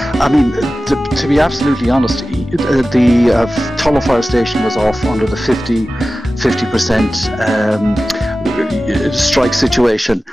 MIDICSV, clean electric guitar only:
0, 0, Header, 1, 2, 480
1, 0, Start_track
1, 0, Tempo, 488998
1, 1098, Time_signature, 4, 2, 24, 8
1, 9628, End_track
2, 0, Start_track
2, 0, Title_t, "Clean electric guitar"
2, 0, Program_c, 0, 27
2, 11, Note_on_c, 0, 76, 72
2, 17, Note_on_c, 0, 71, 61
2, 26, Note_on_c, 0, 68, 57
2, 30, Note_on_c, 0, 64, 55
2, 108, Note_off_c, 0, 76, 0
2, 110, Note_off_c, 0, 71, 0
2, 115, Note_off_c, 0, 68, 0
2, 117, Note_off_c, 0, 64, 0
2, 611, Note_on_c, 0, 64, 77
2, 616, Note_on_c, 0, 68, 73
2, 623, Note_on_c, 0, 71, 92
2, 625, Note_on_c, 0, 76, 85
2, 734, Note_off_c, 0, 64, 0
2, 736, Note_off_c, 0, 68, 0
2, 740, Note_off_c, 0, 71, 0
2, 741, Note_off_c, 0, 76, 0
2, 1570, Note_on_c, 0, 62, 77
2, 1580, Note_on_c, 0, 67, 88
2, 1584, Note_on_c, 0, 71, 84
2, 1589, Note_on_c, 0, 74, 87
2, 1693, Note_off_c, 0, 62, 0
2, 1698, Note_off_c, 0, 67, 0
2, 1700, Note_off_c, 0, 71, 0
2, 1703, Note_off_c, 0, 74, 0
2, 1930, Note_on_c, 0, 74, 57
2, 1936, Note_on_c, 0, 71, 66
2, 1942, Note_on_c, 0, 67, 52
2, 1949, Note_on_c, 0, 62, 50
2, 2027, Note_off_c, 0, 74, 0
2, 2030, Note_off_c, 0, 71, 0
2, 2033, Note_off_c, 0, 67, 0
2, 2037, Note_off_c, 0, 62, 0
2, 2530, Note_on_c, 0, 62, 72
2, 2537, Note_on_c, 0, 67, 80
2, 2543, Note_on_c, 0, 71, 75
2, 2549, Note_on_c, 0, 74, 78
2, 2653, Note_off_c, 0, 62, 0
2, 2657, Note_off_c, 0, 67, 0
2, 2659, Note_off_c, 0, 71, 0
2, 2662, Note_off_c, 0, 74, 0
2, 3491, Note_on_c, 0, 61, 85
2, 3497, Note_on_c, 0, 66, 93
2, 3502, Note_on_c, 0, 69, 98
2, 3508, Note_on_c, 0, 73, 100
2, 3613, Note_off_c, 0, 61, 0
2, 3616, Note_off_c, 0, 66, 0
2, 3619, Note_off_c, 0, 69, 0
2, 3622, Note_off_c, 0, 73, 0
2, 3858, Note_on_c, 0, 73, 61
2, 3863, Note_on_c, 0, 69, 55
2, 3869, Note_on_c, 0, 66, 58
2, 3875, Note_on_c, 0, 61, 47
2, 3951, Note_off_c, 0, 73, 0
2, 3954, Note_off_c, 0, 69, 0
2, 3956, Note_off_c, 0, 66, 0
2, 3959, Note_off_c, 0, 61, 0
2, 4451, Note_on_c, 0, 61, 80
2, 4459, Note_on_c, 0, 66, 82
2, 4462, Note_on_c, 0, 69, 81
2, 4470, Note_on_c, 0, 73, 97
2, 4573, Note_off_c, 0, 61, 0
2, 4577, Note_off_c, 0, 66, 0
2, 4579, Note_off_c, 0, 69, 0
2, 4582, Note_off_c, 0, 73, 0
2, 5412, Note_on_c, 0, 59, 93
2, 5418, Note_on_c, 0, 66, 88
2, 5423, Note_on_c, 0, 69, 94
2, 5430, Note_on_c, 0, 75, 89
2, 5534, Note_off_c, 0, 59, 0
2, 5537, Note_off_c, 0, 66, 0
2, 5539, Note_off_c, 0, 69, 0
2, 5543, Note_off_c, 0, 75, 0
2, 5775, Note_on_c, 0, 75, 68
2, 5784, Note_on_c, 0, 69, 60
2, 5788, Note_on_c, 0, 66, 58
2, 5791, Note_on_c, 0, 59, 55
2, 5869, Note_off_c, 0, 75, 0
2, 5874, Note_off_c, 0, 69, 0
2, 5875, Note_off_c, 0, 66, 0
2, 5877, Note_off_c, 0, 59, 0
2, 6368, Note_on_c, 0, 59, 77
2, 6373, Note_on_c, 0, 66, 84
2, 6381, Note_on_c, 0, 69, 79
2, 6384, Note_on_c, 0, 75, 82
2, 6492, Note_off_c, 0, 59, 0
2, 6494, Note_off_c, 0, 66, 0
2, 6498, Note_off_c, 0, 69, 0
2, 6500, Note_off_c, 0, 75, 0
2, 7331, Note_on_c, 0, 64, 93
2, 7336, Note_on_c, 0, 68, 86
2, 7341, Note_on_c, 0, 71, 87
2, 7348, Note_on_c, 0, 76, 95
2, 7453, Note_off_c, 0, 64, 0
2, 7456, Note_off_c, 0, 68, 0
2, 7459, Note_off_c, 0, 71, 0
2, 7462, Note_off_c, 0, 76, 0
2, 7695, Note_on_c, 0, 76, 58
2, 7701, Note_on_c, 0, 71, 54
2, 7708, Note_on_c, 0, 68, 50
2, 7714, Note_on_c, 0, 64, 53
2, 7790, Note_off_c, 0, 76, 0
2, 7793, Note_off_c, 0, 71, 0
2, 7796, Note_off_c, 0, 68, 0
2, 7799, Note_off_c, 0, 64, 0
2, 8298, Note_on_c, 0, 64, 80
2, 8307, Note_on_c, 0, 68, 85
2, 8313, Note_on_c, 0, 71, 95
2, 8316, Note_on_c, 0, 76, 91
2, 8417, Note_off_c, 0, 64, 0
2, 8421, Note_off_c, 0, 68, 0
2, 8424, Note_off_c, 0, 71, 0
2, 8426, Note_off_c, 0, 76, 0
2, 9256, Note_on_c, 0, 62, 79
2, 9265, Note_on_c, 0, 67, 86
2, 9269, Note_on_c, 0, 71, 85
2, 9274, Note_on_c, 0, 74, 89
2, 9376, Note_off_c, 0, 62, 0
2, 9381, Note_off_c, 0, 67, 0
2, 9383, Note_off_c, 0, 71, 0
2, 9385, Note_off_c, 0, 74, 0
2, 9628, End_track
0, 0, End_of_file